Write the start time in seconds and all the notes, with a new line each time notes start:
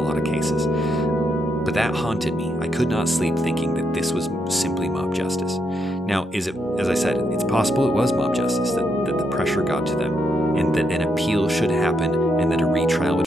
Already playing: D#2 B3 B4
0.06 F#3 A3
2.11 E2 G#3 B3 B4
3.18 E3 C#4 G#4
4.30 F#2 C#3 F#3 A#4
6.53 B1 G#3 B3 G#4 D#5
7.26 D#4
7.63 F#3 C#4
8.33 B3
8.69 C#2 A#3 F#4
8.87 G#3
9.04 E3
9.23 F#3
9.42 G#3
9.60 E3
9.77 D#2 F#3 D#4 F#4 B4
10.16 A#4
10.53 B4
10.90 E2 B3 D#4 G#4 B4
11.60 F#4
11.94 E4
12.11 F#4
12.27 D#4
12.46 E4
12.63 D#4
12.80 B3
12.97 F#2 C#4 D#4 A4